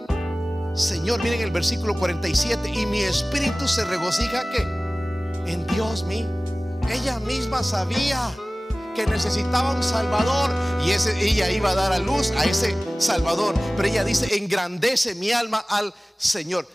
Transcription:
0.09 E2 E3 G3 B3 D4 G4 A4 F#5, kick, closed hi-hat
0.85 closed hi-hat
1.20 E2 E3 B3 D4 G4, snare, closed hi-hat
1.95 G4, snare, closed hi-hat
2.33 B1, kick, closed hi-hat
2.37 D4
2.76 B4
3.08 B1, closed hi-hat
3.14 D5
3.44 E2 E3 B3 D4 G4, snare, closed hi-hat
3.50 E5
4.21 kick, closed hi-hat
4.58 E2 G3 B3 D4 F#4, kick, closed hi-hat
5.34 closed hi-hat
5.69 E2 E3 B3 D4 G4, snare, closed hi-hat
6.46 closed hi-hat
6.82 B1 B2 D#3 A3 C4 F#4 C5 D#5, kick, closed hi-hat
7.25 A4
7.59 F#2 B3, snare, closed hi-hat
7.94 B1 B2 D#3 A3 C4, snare, closed hi-hat
8.38 A4
8.70 E4, kick, closed hi-hat
9.06 E2 E3 G3 B3 D4 F#4 G4, kick, ride
9.14 B3
9.45 ride
9.81 ride
10.18 E2 E3 B3 D4 G4, snare, ride
10.56 ride
10.94 snare, ride
11.31 B1, kick, ride
11.37 A3
11.69 ride
11.75 G3
12.06 B1, snare, ride
12.14 A3
12.43 E2 E3 B3 D4 G4, snare, ride
12.50 G3
12.81 ride
12.86 E3
13.18 kick, ride
13.55 A1 A2 G3 B3 C4 E4, kick, ride
13.93 ride

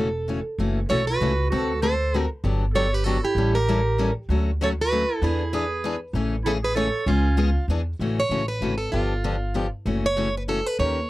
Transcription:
Already playing: E1 A4
0.28 C#3 E3 A3 C#4 F#4
0.59 F#1 C#3 E3 A3 C#4 F#4
0.89 B1 C#3 E3 A3 C#4 F#4 A4 C#5
1.07 F#4 B4
1.21 C#2 C#3 E3 A3 C#4 F#4
1.50 D2 D3 A3 C4 F#4 A4
1.81 D3 A3 C4 F#4 A4 C5
2.14 D3 A3 C4 F#4 A4
2.44 G1 D3 F#3 B3 D4 G4
2.74 D3 F#3 B3 D4 G4 A4 C#5
2.93 G4 B4
3.04 D3 F#3 B3 D4 F#4 G4 A4
3.23 E4 G4
3.35 A1 E3 G3 C#4 E4 A4
3.55 G4 A#4
3.68 E3 G3 C#4 E4 A4
3.98 E3 G3 C#4 E4 A4
4.29 D2 D3 F#3 A3 C#4 F#4
4.61 D3 F#3 A3 C#4 F#4 A4 C#5
4.81 F#4 B4
4.92 D3 F#3 A3 C#4 F#4
5.22 E2 E3 B3 D4 E4 G#4
5.53 E3 B3 D4 G#4 B4
5.84 E3 B3 D4 G#4
6.13 A1 C#3 E3 A3 C#4 G#4
6.45 C#3 E3 A3 C#4 E4 G#4 A4
6.63 G#4 B4
6.75 C#3 E3 A3 C#4 G#4 A4 C#5
7.06 C#2 C#3 G#3 B3 C#4 F4 G#4
7.37 C#3 G#3 B3 F4 G#4
7.68 E2 E3 B3 D4 G#4
7.99 A1 C#3 E3 A3 C#4 F#4
8.20 C#5
8.29 A1 C#3 E3 A3 C#4 F#4
8.48 B4
8.61 G#1 C#3 E3 A3 C#4 F#4
8.78 A4
8.92 G1 D3 F3 B3 D4 F4 G4
9.24 D3 F3 B3 D4 G4
9.54 D3 F3 B3 D4 G4
9.86 F#1 C#3 E3 A3 C#4 F#4
10.06 C#5
10.17 C#3 E3 A3 C#4 F#4
10.37 B4
10.48 C#3 E3 A3 C#4 F#4 A4
10.66 B4
10.78 D#2 D#3 A#3 C#4 G4 A#4 C#5

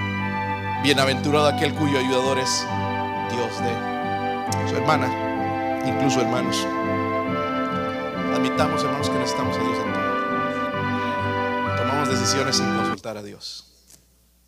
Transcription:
Already playing: G1 G2 B3 D4 G4 B5
0.21 B3 D4 A5
0.75 G1 G2 G5
1.27 B3 D4 F#5
1.75 G1 G2 G3 B3 D4 G4 D5 G5 B5
2.23 G1 G2 B3 G4 G5
2.68 G1 G2 B3 G4 G5 A5
3.13 G1 G2 B3 G4 G5
3.57 G1 G2 G3 B3 G4 D5 G5
3.81 F#5
4.02 G1 G2 B3 G4 G5
4.47 G1 G2 A3 C4 E4 A4 C5 E5 A5
4.91 G1 G2 C4 A4 E5
5.36 G1 G2 A3 C4 A4 C5 E5 G5
5.84 G1 G2 C4 A4 E5
6.34 G1 G2 A3 C4 A4 C5 E5 C6
6.81 G1 G2 C4 A4 E5
7.26 F#1 F#2 A3 C4 D4 A4 C5 D5 E6
7.71 F#1 F#2 C4 A4 D5
8.13 F#1 F#2 A3 C4 A4 C5 D5 D6
8.56 F#1 F#2 C4 A4 D5
8.99 F#1 F#2 A3 C4 A4 C5 D5 C6
9.21 B5
9.42 F#1 F#2 C4 A4 D5 C6
9.85 G1 G2 G3 B3 G4 B4 D5 D6
10.28 G1 G2 B3 G4 D5
10.72 G1 G2 G3 B3 G4 B4 D5 B5
11.17 G1 G2 B3 G4 D5
11.64 G1 G2 B3 G4 D5 E6
12.08 G1 G2 B3 G4 D5
12.51 G1 G2 E3 G3 E4 G4 B4 G5 D6

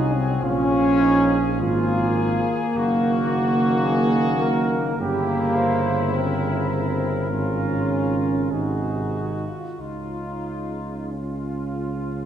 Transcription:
Already playing: C2 F#3 D#4 F#4 G#4
0.15 C4
0.42 A#1 F3 C#4 F4 G#4
1.00 D#4
1.58 G#1 F3 A#3 F4 G#4
2.75 F#1 D#3 F#4
3.85 G#4
4.42 A#4
4.98 G1 C#3 A#3 E4 G4
5.56 C5
6.13 C4 A#4
7.28 G#1 C#3 C#4 F4
8.51 G#1 C3 D#4 F#4 G#4
9.47 F4
9.79 C#2 C#3 D#4 F4
11.10 C#3 C#4 F4

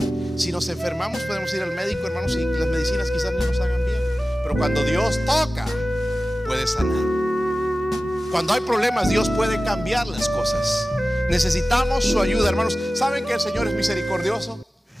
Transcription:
Already playing: A4
0.00 E2 B2 G3 D4 F#4, brush sweep, snare
0.78 E5
1.13 C5, brush sweep, snare, hi-hat pedal
1.91 F2 B4
2.25 B1 B3, brush sweep
2.30 E4
3.38 B1, brush sweep, snare, hi-hat pedal
4.19 D5
4.52 A1 G3 A3 C4 E4 C5, brush sweep
5.66 B4, brush sweep, snare, hi-hat pedal
6.46 A4
6.78 D2 F#3 A3 C4 E4 F#4, brush sweep
7.92 brush sweep, snare, hi-hat pedal
8.75 F#5
9.03 G1 B2 A3 D4 E4, brush sweep
9.09 E5
10.17 D5, brush sweep, snare, hi-hat pedal
10.53 A1
10.91 B1
10.98 C5
11.29 E1 B4, brush sweep
12.04 G#3 B3 D4
12.09 F4
12.42 E2, brush sweep, snare, hi-hat pedal
13.24 D5
13.54 A1 G3 C4 E4, brush sweep
13.62 C5

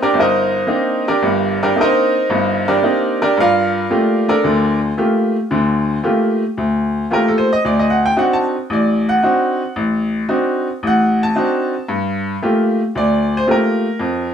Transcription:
0.02 D4 G4 A#4 D5
0.14 G1
0.19 D#4 A#4 C5 D#5
0.67 A#3 C4 D4 D#4
1.08 D4 G4 A#4 D5
1.22 G1 G2
1.63 D4 G4 A#4 D5
1.76 A#3 C4 D4 D#4
1.81 D#4 A#4 C5 D#5
2.30 G1 G2
2.68 D4 G4 A#4 D5
2.83 A#3 C4 D4 D#4
3.22 D4 G4 A#4 D5
3.37 G2 F4 A#4 D5 F5
3.90 A3 A#3 F4 G4
4.28 D4 A4 A#4 D5
4.44 D2 D3
4.97 A3 A#3 F4 G4
5.51 D2 D3
6.03 A3 A#3 F4 G4
6.57 D2
7.11 A3 A#3 F4 G4 A#4
7.28 A4
7.38 C5
7.53 D#5
7.65 D2 D5
7.79 D#5
7.90 F#5
8.06 G5
8.16 C4 D4 D#4 F#4 F#5
8.33 A5
8.70 A1 D5
9.09 F#5
9.22 C4 D4 D#4 F#4
9.76 A1
10.29 C4 D4 D#4 F#4
10.83 A1
10.87 F#5
11.23 A5
11.35 C4 D4 D#4 F#4
11.89 G2
12.42 A3 A#3 F4 G4
12.95 D2 D5
13.37 C5
13.47 A3 A#3 F4 G4
13.51 A#4
14.00 F2

